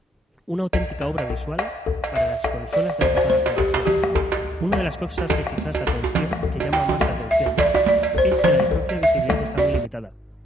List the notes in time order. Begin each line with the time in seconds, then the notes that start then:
0.73 bombo low, cowbell, djembe slap, djembe tone, djembe bass
0.90 bombo rim
1.01 djembe slap
1.18 bombo rim, cowbell
1.30 djembe tone, djembe bass
1.58 bombo rim, cowbell, djembe slap
1.76 bombo rim
1.86 bombo rim, bombo low, djembe tone, djembe bass
2.04 bombo rim, cowbell
2.15 E5, bombo rim, djembe slap
2.33 bombo rim
2.44 bombo rim, cowbell, djembe tone, djembe bass
2.73 D5, bombo rim, djembe slap
2.89 bombo rim, djembe slap
3.01 C5, bombo rim, bombo low, cowbell, djembe slap, djembe tone, low conga, djembe bass
3.14 C5 D5, bombo rim, djembe tone, high conga
3.29 C5, djembe slap, high conga
3.46 cowbell, djembe slap
3.56 G4, bombo low, djembe slap, djembe tone, djembe bass
3.74 djembe slap, high conga
3.85 G4, bombo rim, cowbell, djembe tone, low conga
4.03 bombo rim, djembe slap, high conga
4.15 bombo low, djembe slap, djembe tone, djembe bass
4.32 cowbell, djembe slap
4.44 high conga
4.61 low conga
4.72 bombo rim, bombo low, cowbell, djembe tone, high conga, djembe bass
5.17 bombo rim, djembe slap, djembe tone
5.30 bombo rim, bombo low, cowbell, djembe slap, djembe tone, djembe bass, low conga
5.47 bombo rim, high conga
5.58 djembe slap, high conga
5.75 cowbell, djembe tone
5.87 bombo low, djembe slap, djembe tone, djembe bass
6.02 high conga, djembe tone
6.15 bombo rim, cowbell, djembe slap, low conga
6.31 bombo rim, djembe slap, high conga
6.43 bombo low, djembe slap, djembe tone, djembe bass
6.60 cowbell, djembe tone
6.72 G5, djembe slap, high conga
6.89 djembe tone, low conga
7.00 bombo rim, bombo low, cowbell, djembe slap, djembe tone, high conga, djembe bass
7.31 E5
7.46 bombo rim, djembe slap, djembe tone
7.58 D5, bombo rim, bombo low, cowbell, djembe slap, djembe tone, djembe bass, low conga
7.74 D5, bombo rim, djembe tone
7.86 D5, djembe slap, high conga
8.03 cowbell
8.15 C5, bombo low, djembe slap, djembe tone, djembe bass
8.31 djembe tone, high conga
8.39 D5
8.44 C5, bombo rim, cowbell, djembe slap, low conga
8.60 bombo rim, djembe slap, high conga
8.71 bombo low, djembe slap, djembe tone, djembe bass
8.89 cowbell
9.01 E5, high conga
9.18 low conga
9.29 bombo rim, bombo low, cowbell, djembe tone, high conga, djembe bass
9.58 D5, djembe tone
9.74 bombo rim, djembe slap, djembe bass